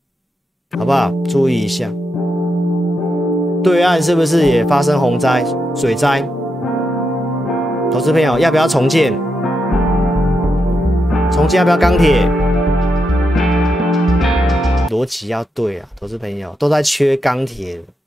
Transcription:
0.73 2.11 F3 medium
0.73 5.21 F3 medium
0.73 2.12 D4 medium
0.73 5.21 D4 medium
0.73 2.13 G4 medium
0.73 2.98 G4 medium
0.73 5.20 A4 medium
0.78 2.14 A4 medium
1.04 cabasa medium
1.19 cabasa soft
1.33 cabasa soft
1.61 cabasa medium
1.76 cabasa soft
1.89 cabasa soft
2.14 2.96 F3 medium
2.14 2.96 D4 medium
2.14 2.97 G4 medium
2.14 cabasa medium
2.18 2.98 A4 medium
2.32 cabasa soft
2.45 cabasa soft
2.73 cabasa medium
2.88 cabasa soft
2.97 4.35 F3 medium
2.97 4.36 D4 medium
2.97 5.22 F4 medium
2.97 4.37 G4 medium
2.97 cabasa soft
3.02 4.38 A4 medium
3.29 cabasa medium
3.43 cabasa soft
3.57 cabasa soft
3.84 cabasa medium
3.99 cabasa soft
4.13 cabasa soft
4.39 5.20 F3 medium
4.39 5.21 D4 medium
4.39 5.22 G4 medium
4.39 cabasa medium
4.43 5.22 A4 medium
4.55 cabasa soft
4.68 cabasa soft
4.96 cabasa medium
5.11 cabasa soft
5.22 6.60 C3 medium
5.22 9.68 C3 medium
5.22 9.69 G3 medium
5.22 9.69 A#3 medium
5.22 6.61 C4 medium
5.22 9.69 F4 medium
5.22 6.62 F4 medium
5.22 cabasa soft
5.27 6.62 A#4 medium
5.52 cabasa medium
5.67 cabasa soft
5.80 cabasa soft
6.09 cabasa medium
6.23 cabasa soft
6.37 cabasa soft
6.62 7.44 C3 medium
6.62 7.45 C4 medium
6.62 7.46 F4 medium
6.62 cabasa medium
6.67 7.47 A#4 medium
6.80 cabasa soft
6.93 cabasa soft
7.21 cabasa medium
7.35 cabasa soft
7.46 8.84 C3 medium
7.46 8.85 C4 medium
7.46 8.85 F4 medium
7.46 cabasa soft
7.50 8.86 A#4 medium
7.77 cabasa medium
7.92 cabasa soft
8.05 cabasa soft
8.33 cabasa medium
8.47 cabasa soft
8.61 cabasa soft
8.89 cabasa medium
9.04 cabasa soft
9.17 cabasa soft
9.43 9.69 C3 medium
9.43 9.69 C4 medium
9.43 9.69 F4 medium
9.43 9.70 A#4 medium
9.43 cabasa medium
9.60 cabasa soft
9.70 9.83 F1 medium
9.70 11.08 F3 medium
9.70 14.17 F3 medium
9.70 11.09 D4 medium
9.70 14.17 D4 medium
9.70 11.10 G4 medium
9.70 14.17 G4 medium
9.70 14.17 A4 medium
9.70 high conga medium
9.70 cabasa soft
9.74 11.10 A4 medium
9.86 10.08 F1 medium
10.01 cabasa medium
10.15 10.36 F1 medium
10.15 cabasa soft
10.29 cabasa soft
10.43 10.79 F1 medium
10.43 low conga medium
10.57 cabasa medium
10.72 cabasa soft
10.84 11.49 C2 medium
10.84 cabasa soft
11.10 11.92 F3 medium
11.10 11.93 D4 medium
11.10 11.94 G4 medium
11.10 high conga medium
11.10 cabasa medium
11.15 11.95 A4 medium
11.26 low conga medium
11.26 cabasa soft
11.42 cabasa soft
11.70 cabasa medium
11.83 11.93 C2 medium
11.83 high conga medium
11.83 cabasa soft
11.95 12.08 F1 medium
11.95 13.33 F3 medium
11.95 13.34 D4 medium
11.95 13.34 G4 medium
11.95 high conga soft
11.95 cabasa soft
12.00 13.35 A4 medium
12.10 12.32 F1 medium
12.25 cabasa medium
12.39 12.60 F1 medium
12.39 cabasa soft
12.53 cabasa soft
12.66 13.03 F1 medium
12.66 low conga medium
12.81 cabasa medium
12.96 cabasa soft
13.09 13.74 C2 medium
13.09 cabasa soft
13.35 14.17 F3 medium
13.35 14.18 D4 medium
13.35 14.19 G4 medium
13.35 high conga medium
13.35 cabasa medium
13.40 14.19 A4 medium
13.51 cabasa soft
13.65 cabasa soft
13.80 high conga medium
13.93 cabasa medium
14.08 14.18 C2 medium
14.08 cabasa soft
14.19 14.32 C2 medium
14.19 14.88 C3 medium
14.19 14.88 G3 medium
14.19 14.88 A#3 medium
14.19 14.88 C4 medium
14.19 14.88 F4 medium
14.19 high conga medium
14.19 cabasa soft
14.24 14.88 A#4 medium
14.36 14.56 C2 medium
14.49 cabasa medium
14.63 14.85 C2 medium
14.63 cabasa soft
14.77 cabasa soft

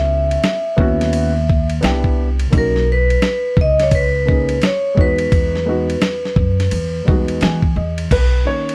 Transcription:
0.00 0.36 C#2 medium
0.00 0.52 B3 medium
0.00 0.53 C#4 medium
0.00 0.53 E4 medium
0.00 0.54 F#4 medium
0.00 1.68 E5 medium
0.31 ride soft
0.44 snare loud
0.44 hi-hat pedal soft
0.44 ride medium
0.77 1.79 D#2 medium
0.77 1.30 B3 medium
0.77 1.31 C#4 medium
0.77 1.31 E4 medium
0.77 1.32 F#4 medium
0.77 kick medium
1.01 snare soft
1.01 ride medium
1.13 ride medium
1.49 kick medium
1.70 ride medium
1.81 2.45 C2 loud
1.81 2.26 B3 medium
1.81 2.26 D4 medium
1.81 2.27 E4 medium
1.81 2.28 G4 medium
1.81 snare loud
1.81 hi-hat pedal soft
1.81 ride medium
2.04 kick medium
2.40 ride medium
2.50 3.15 B1 loud
2.50 2.79 A#3 medium
2.50 2.80 C#4 medium
2.50 2.80 D#4 medium
2.50 2.81 F#4 medium
2.50 kick medium
2.50 ride medium
2.58 2.88 A#4 medium
2.76 snare soft
2.92 3.56 B4 medium
3.10 ride medium
3.22 snare medium
3.22 hi-hat pedal soft
3.22 ride medium
3.57 4.58 C#2 medium
3.57 kick medium
3.61 3.82 D#5 loud
3.80 3.94 C#5 medium
3.80 snare soft
3.80 ride medium
3.91 4.60 B4 medium
3.91 kick medium
3.91 ride medium
4.25 4.54 A#3 medium
4.25 4.54 C#4 medium
4.25 4.55 D#4 medium
4.25 4.56 G#4 medium
4.25 kick medium
4.49 ride medium
4.62 5.00 C#5 loud
4.62 snare loud
4.62 hi-hat pedal soft
4.62 ride medium
4.94 5.28 E2 medium
4.94 5.55 G#3 medium
4.94 5.56 B3 medium
4.94 5.57 D#4 medium
4.94 kick medium
4.99 5.58 F#4 medium
4.99 7.39 B4 medium
5.18 ride medium
5.32 5.94 E2 medium
5.32 kick medium
5.32 ride medium
5.55 snare soft
5.65 5.93 G#3 medium
5.65 5.94 B3 medium
5.65 5.95 D#4 medium
5.65 5.95 F#4 medium
5.90 ride medium
6.02 snare loud
6.02 hi-hat pedal soft
6.02 ride medium
6.25 snare soft
6.36 6.67 F#2 medium
6.36 kick medium
6.60 snare soft
6.60 ride medium
6.71 7.03 E2 medium
6.71 ride medium
7.05 7.38 E2 medium
7.05 7.14 G3 medium
7.05 7.59 B3 medium
7.05 7.59 D#4 medium
7.05 7.60 F#4 medium
7.05 kick medium
7.11 7.61 G#3 medium
7.28 ride medium
7.41 7.72 E3 medium
7.41 7.74 G#5 medium
7.41 snare loud
7.41 hi-hat pedal soft
7.41 ride medium
7.62 kick medium
7.76 8.07 E2 medium
7.76 8.09 D#5 medium
7.98 ride medium
8.11 8.42 B1 loud
8.11 8.48 B4 medium
8.11 kick medium
8.11 crash medium
8.11 ride medium
8.45 8.74 D#3 soft
8.45 8.74 A#3 medium
8.45 8.74 C#4 medium
8.45 8.74 C#5 loud
8.69 ride medium

